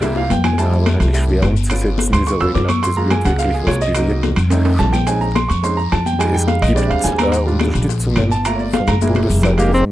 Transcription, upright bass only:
Already playing: C2
0.31 F2
1.00 C2
1.42 G1
2.12 D2
2.41 E2
2.55 F#2
3.25 C#2
3.67 C2
4.37 F2
4.79 A#1
5.50 F2
5.92 F2
6.62 A#1
6.90 D2
7.04 D#2
7.75 A#1
8.17 G1
8.88 F#1
9.30 F1

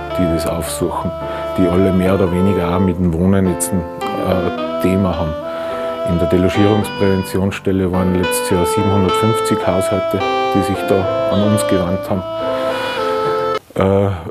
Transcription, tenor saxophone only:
0.10 E4
0.67 D4
0.94 E4
2.06 F4
2.26 B4
2.33 A4
4.01 G4
4.29 F4
4.57 E4
5.13 D4
5.41 E4
6.54 G4
6.83 B4
8.23 B4
8.52 A4
9.08 A4
9.64 E4
10.20 G4
10.75 F4
11.03 E4
11.31 D4
11.86 D4
12.07 D#4
12.15 E4
12.71 B4
12.98 A4
13.54 A4

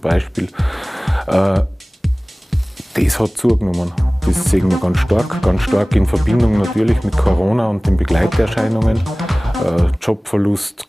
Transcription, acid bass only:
3.98 C3
4.22 D#3
4.36 F3
4.46 C3
4.60 A#2
4.71 C4
4.95 C3
5.19 D#3
5.32 F3
5.43 C3
5.57 A#2
5.67 C4
5.91 C3
6.16 D#3
6.29 F3
6.40 C3
6.53 A#2
6.64 C4
6.88 C3
7.12 D#3
7.26 F3
7.85 C3
8.09 D#3
8.23 F3
8.33 C3
8.47 A#2
8.57 C4
8.82 C3
9.06 D#3
9.19 F3
9.30 C3
9.44 A#2
9.54 C4
9.78 C3

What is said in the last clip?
Beispiel, äh, das hat zugenommen. Das sehen wir ganz stark, ganz stark in Verbindung natürlich mit Corona und den Begleiterscheinungen. Äh, Jobverlust,